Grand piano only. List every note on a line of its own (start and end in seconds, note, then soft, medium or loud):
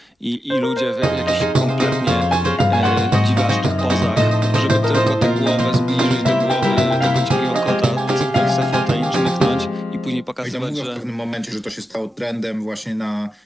0.50 0.55 C5 medium
0.63 0.76 A#4 medium
0.76 1.01 C5 medium
1.02 1.25 D#5 medium
1.27 2.02 D#5 loud
2.07 2.31 F5 medium
2.31 2.37 G#5 loud
2.59 2.71 F5 loud
2.73 2.78 G#5 loud
2.83 3.38 F#5 medium
3.36 3.86 F5 medium
4.16 4.65 D#5 medium
4.70 4.75 C5 medium
4.84 4.96 A#4 medium
4.95 5.19 C5 medium
5.22 5.28 D#5 medium
5.46 6.21 D#5 medium
6.25 6.50 E5 medium
6.50 6.75 G5 loud
6.77 6.91 E5 loud
6.90 7.03 G5 medium
7.00 7.57 F5 medium
7.54 8.04 D#5 medium
8.34 9.10 F5 loud
9.42 9.66 F5 medium